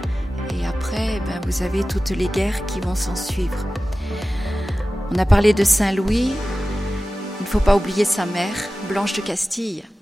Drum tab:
CC |----------------|----------------|----------------|----x-----------|
SD |---------r------|--------------r-|r--------r----r-|o---------------|
BD |o---o---o---o---|o---o---o---o---|o---o---o---o---|o---o-----------|

CC |----------------|
SD |----------------|
BD |----------------|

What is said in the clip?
Et après, ben, vous avez toutes les guerres qui vont s'en suivre. On a parlé de Saint Louis. Il ne faut pas oublier sa mère, Blanche de Castille,